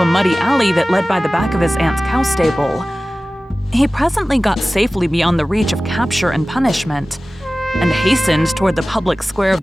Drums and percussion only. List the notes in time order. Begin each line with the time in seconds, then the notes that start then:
0.31 brush sweep, snare, hi-hat pedal
1.38 brush sweep
2.43 brush sweep, snare, hi-hat pedal
3.49 brush sweep
4.56 brush sweep, snare, hi-hat pedal
5.62 brush sweep, snare
6.68 brush sweep, snare, hi-hat pedal
7.74 brush sweep
8.81 brush sweep, snare, hi-hat pedal
9.52 snare